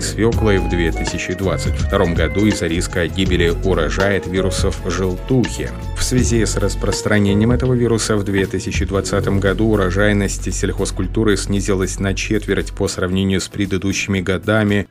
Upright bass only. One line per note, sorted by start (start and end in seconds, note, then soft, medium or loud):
0.00 0.31 G1 medium
0.33 1.02 G#1 loud
1.43 1.77 F#1 loud
1.81 2.14 A#1 medium
2.17 2.51 G#1 medium
2.77 2.89 F#1 medium
2.90 3.24 F1 medium
3.26 3.95 F#1 loud
4.37 5.28 F1 medium
5.46 5.80 A#1 medium
5.83 6.17 F1 medium
6.19 6.88 F#1 loud
7.29 8.21 F1 medium
8.39 8.73 A#1 medium
8.75 9.09 F1 medium
9.12 12.79 F#1 medium